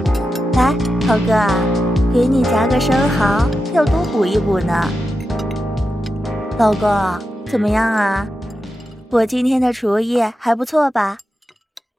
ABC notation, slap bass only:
X:1
M:4/4
L:1/16
Q:"Swing 16ths" 1/4=63
K:Ablyd
V:1 name="Slap bass" clef=bass
z2 B,,, B,,,3 B,,,4 F,, F,,,3 A,,, z | A,,, z A,,, A,,,3 A,,,4- A,,, A,,,2 E,, z A,, | z2 A,,, A,,,3 A,,,4- A,,, z3 E,, z |]